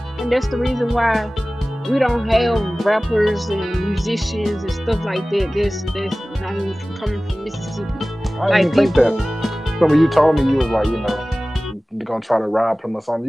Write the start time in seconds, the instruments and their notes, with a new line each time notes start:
Already playing: picked electric bass C#2, clean electric guitar E3 A3 C#4 B4
0.19 clean electric guitar A3 A4, closed hi-hat
0.42 picked electric bass C#2, clean electric guitar C#4 G#4, kick, closed hi-hat
0.66 clean electric guitar C#3 A4, picked electric bass C#3, kick, closed hi-hat
0.89 picked electric bass C#2, clean electric guitar E3 B4, kick, closed hi-hat
1.14 clean electric guitar A3, snare, closed hi-hat
1.37 picked electric bass C#2, clean electric guitar C#4 A4, kick, closed hi-hat
1.60 picked electric bass C#3, clean electric guitar E3, kick, snare, closed hi-hat
1.85 clean electric guitar A3 C#5, closed hi-hat
2.09 picked electric bass C#2, clean electric guitar C#4, kick, closed hi-hat
2.32 clean electric guitar E2 E3 B3 D#4 F#4 G#4, picked electric bass E2, kick, closed hi-hat
2.55 picked electric bass E2, clean electric guitar E3 D#5, kick, snare, closed hi-hat
2.79 clean electric guitar B3 B4, snare, closed hi-hat
3.03 picked electric bass E2, clean electric guitar D#4 C#5, kick, closed hi-hat
3.26 clean electric guitar E3 B4, snare, closed hi-hat
3.49 clean electric guitar A3 A4, closed hi-hat
3.62 clean electric guitar B3
3.74 picked electric bass E2, clean electric guitar D#4 G#4, kick, snare, closed hi-hat
3.97 clean electric guitar E2 B4, picked electric bass E3, kick, closed hi-hat
4.21 picked electric bass E2, clean electric guitar E3 C#5, kick, closed hi-hat
4.45 clean electric guitar B3, snare, closed hi-hat
4.68 picked electric bass E2, clean electric guitar D#4 B4, kick, closed hi-hat
4.92 picked electric bass E3, clean electric guitar E3, kick, closed hi-hat
5.16 clean electric guitar B3 D#5, closed hi-hat
5.40 picked electric bass C#2, clean electric guitar C#4, kick, closed hi-hat
5.52 clean electric guitar D#4
5.63 clean electric guitar F#2 F#4, picked electric bass F#2, kick, closed hi-hat
5.87 picked electric bass F#2, clean electric guitar F#3 D#5, kick, closed hi-hat
6.11 clean electric guitar A3 B4, snare, closed hi-hat
6.35 picked electric bass F#2, clean electric guitar C#4 C#5, kick, closed hi-hat
6.47 clean electric guitar E4
6.58 clean electric guitar E2 B4, closed hi-hat
6.82 clean electric guitar F#2 A4, closed hi-hat
7.06 picked electric bass F#2, clean electric guitar G#2 G#4, kick, closed hi-hat
7.29 picked electric bass A1, clean electric guitar A2 A4, kick, closed hi-hat
7.53 picked electric bass A1, clean electric guitar E3 B4, high tom
7.67 snare
7.77 clean electric guitar C#4
7.89 kick
8.01 picked electric bass A1, clean electric guitar E4 A4, snare
8.24 picked electric bass A2, clean electric guitar E3, kick, snare
8.36 mid tom
8.48 clean electric guitar C#4 C#5
8.61 snare
8.72 picked electric bass A1, clean electric guitar E4, snare
8.84 snare
8.95 picked electric bass A1, clean electric guitar A2 A4, kick, crash
9.19 picked electric bass A1, clean electric guitar E3 B4, kick, snare, closed hi-hat
9.42 clean electric guitar E4 G#4, snare, closed hi-hat
9.66 picked electric bass A1, clean electric guitar G#4 A4, kick, snare, closed hi-hat
9.89 clean electric guitar E4 G#4 C#5, closed hi-hat
10.14 clean electric guitar C#4, closed hi-hat
10.37 picked electric bass A1, clean electric guitar C#4 B4, kick, closed hi-hat
10.49 clean electric guitar E4
10.60 picked electric bass B1, clean electric guitar B2 A4 D#5, kick, closed hi-hat
10.84 picked electric bass B1, clean electric guitar F#3 C#5, kick, closed hi-hat
11.07 clean electric guitar C#4 B4 F#5, snare, closed hi-hat
11.20 clean electric guitar D#4
11.32 picked electric bass B1, clean electric guitar F#4, kick, closed hi-hat
11.55 picked electric bass B1, clean electric guitar D#4 F#4, kick, snare, closed hi-hat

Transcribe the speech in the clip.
and that's the reason why we don't have rappers and musicians and stuff like that. That's that's known from coming from Mississippi. I didn't like think people, that. Remember, you told me you was like, you know, gonna try to rob him or something.